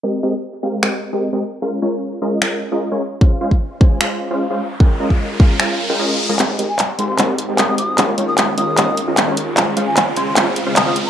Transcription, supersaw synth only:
\new Staff \with { instrumentName = "Supersaw synth" } { \time 4/4 \key aes \major \tempo 4 = 151 <aes c' g' bes' ees''>8 <aes c' g' bes' ees''>16 r8. <aes c' g' bes' f''>8 <aes c' g' bes' ees''>8. <aes c' g' bes' ees''>8 <aes c' g' bes' ees''>16 r8 | <aes des' f' bes' f''>8 <aes des' f' bes' des''>4 <aes des' f' bes' ees''>8 <aes des' f' bes' ees''>8. <aes des' f' bes' ees''>8 <aes des' f' bes' des''>16 r8 | <aes des' f' c'' f''>8 <aes des' f' c'' f''>16 r8. <aes des' f' c'' aes''>8 <aes des' f' c'' f''>8. <aes des' f' c'' f''>8 <aes des' f' c'' f''>16 r8 | <aes des' f' bes' g''>8 <aes des' f' bes' ees''>4 <aes des' f' bes' f''>8 <aes des' f' bes' f''>8. <aes des' f' bes' g''>16 <aes des' f' bes' ees''>8. <aes des' f' bes' ees''>16 |
<aes c' g' ees''>8 <aes c' g' bes' ees''>16 r8. <aes c' g' bes' f''>8 <aes c' g' bes' ees''>8. <aes c' g' bes' ees''>8 <aes c' g' bes' ees''>16 r8 | <aes des' f' bes' f''>8 <aes des' f' bes' des''>4 <aes des' f' bes' ees''>8 <aes des' f' bes' ees''>8. <aes des' f' bes' ees''>8 <aes des' f' bes' des''>16 r8 | <aes des' f' c'' f''>8 <aes des' f' c'' f''>16 r8. <aes des' f' c'' aes''>8 <aes des' f' c'' f''>8. <aes des' f' c'' f''>8 <aes des' f' c'' f''>16 r8 | }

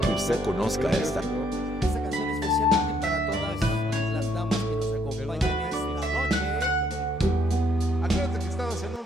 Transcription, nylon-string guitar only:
\new Staff \with { instrumentName = "Nylon-string guitar" } { \time 6/8 \key d \major \tempo 4. = 67 << { r4 b4 b8 d'8 | fis'8 d'2~ d'8 | e'8 cis'4 <a cis' e'>4. | fis'8 d'2~ d'8 |
<e g b g'>8 b4 <g b g'>4. | } \\ { g,8 d4 d4. | d,4. e,8 fis,8 g,8 | a,2. | d,2~ d,8 d,8 |
e,2. | } >> }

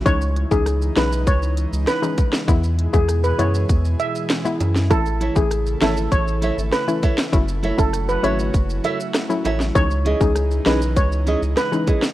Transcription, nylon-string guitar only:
\new Staff \with { instrumentName = "Nylon-string guitar" } { \time 4/4 \key cis \minor \tempo 4 = 99 r1 | r1 | r8 <e' a' cis'' e''>8 r8 <e' a' cis'' e''>8 r8 <e' a' cis'' e''>8 r8 <e' a' cis'' e''>8 | r8 <e' a' cis'' e''>8 r8 <e' a' cis'' e''>8 r8 <e' a' cis'' e''>8 r8 <e' a' cis'' e''>8 |
r8 <cis' e' gis' dis''>8 r8 <cis' e' gis' dis''>8 r8 <cis' e' gis' dis''>8 r8 <cis' e' gis' dis''>8 | }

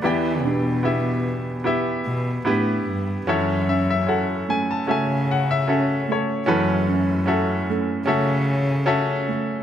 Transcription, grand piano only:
<<
  \new Staff \with { instrumentName = "Grand piano" } { \time 4/4 \key fis \minor \tempo 4 = 75 << { <b' g''>2. r4 | cis''8 e''16 e''16 r8 gis''16 a''16 gis''8 fis''16 e''8. <a' cis''>8~ | <a' cis''>4. r2 r8 | } \\ { <b e' g' d''>4 <b e' g' e''>4 <b e' g' e''>4 <b e' g' b'>4 | <cis' fis' a' e''>4 <cis' fis' a' fis''>4 <cis' fis' a' e''>4 <cis' fis' a' e''>4 | <cis' fis' a' b'>4 <cis' fis' a' e''>4 <cis' fis' a' e''>4 <cis' fis' a' e''>4 | } >> }
  \new Staff \with { instrumentName = "Grand piano" } { \clef bass \time 4/4 \key fis \minor <e, e>1 | <fis,, fis,>1 | <fis,, fis,>1 | }
>>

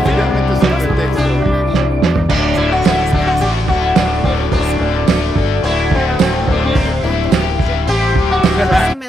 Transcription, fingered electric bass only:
\new Staff \with { instrumentName = "Fingered electric bass" } { \clef bass \time 4/4 \key d \mixolydian \tempo 4 = 107 c,8 c,8 c,8 c,8 c,8 c,8 c,8 e,8 | d,,8 d,,8 d,,4 a,,8 d,,8 d,,8 d,,8 | d,,8 d,,8 d,,8 g,,8 d,,4 d,,8 d,,8 | d,,8 d,,8 d,,4 a,,8 d,,8 d,,8 d,,8 | }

